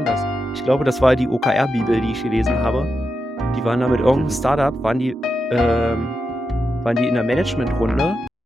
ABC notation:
X:1
M:4/4
L:1/16
Q:"Swing 16ths" 1/4=87
K:Gphr
V:1 name="Grand piano"
f8 g6 e2- | e6 z8 e2 | f8 e6 a2 |]
V:2 name="Tine electric piano"
[=B,DFG]6- [B,DFG] z3 [B,DFG]4 [_B,CEFG]2- | [B,CEFG]2 z [B,CEG]2 z [B,DEF]6- [B,DEF] z3 | [C_DFG]6- [CDFG] z3 [CDFB]2 [=B,^C=E^F]3 z |]
V:3 name="Upright bass" clef=bass
G,,,3 z2 D,,2 z3 =B,,,2 z B,,, C,,2- | C,,2 z B,,, z2 F,,,6 z4 | E,,3 z2 B,,,2 z3 G,,,2 =A,,, =B,,, z G,,, |]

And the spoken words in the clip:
das? Ich glaube, das war die OKR-Bibel, die ich gelesen habe. Die waren da mit irgend 'nem Mhm. Start-up waren die ähm, waren die in 'ner Managementrunde.